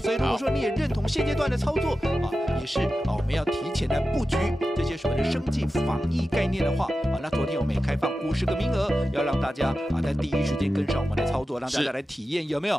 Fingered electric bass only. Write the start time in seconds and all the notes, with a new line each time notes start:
0.19 F1
0.47 G1
0.76 A1
0.90 G1
1.18 G1
1.47 C2
1.75 D#1
2.04 E1
2.48 E1
2.77 B1
3.05 B1
3.18 G#1
3.75 E1
4.04 D#1
4.33 E1
4.77 E1
5.05 E1
5.18 E2
5.47 D2
5.75 D2
6.03 E2
6.32 B1
6.60 C2
7.04 C2
7.33 D2
7.61 D2
7.75 C2
8.31 B1
8.60 B1
8.89 C2
9.33 C2
9.61 D2
9.90 E2
10.03 D2
10.33 D2
10.60 G2
10.89 F#1
11.17 G1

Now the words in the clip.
所以如果说你也认同现阶段的操作啊，也是啊，我们要提前来布局这些所谓的生计防疫概念的话啊，那昨天我们也开放五十个名额，要让大家啊在第一时间跟上我们的操作，让大家来体验有没有？